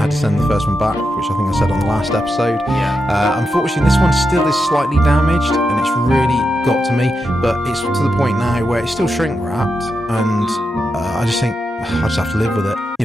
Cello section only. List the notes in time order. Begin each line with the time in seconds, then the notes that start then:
Already playing: D3
0.37 A#2
1.52 F2
2.68 C3
3.81 C3
4.95 D2
6.10 D#2
7.26 F2
7.85 G2
8.43 F2
9.01 D#2
9.59 G2
10.75 D2
11.89 D#2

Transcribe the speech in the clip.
had to send the first one back, which I think I said on the last episode. Yeah. Uh, unfortunately, this one still is slightly damaged, and it's really mm. got to me. But it's to the point now where it's still shrink wrapped, and mm. uh, I just think I just have to live with it. You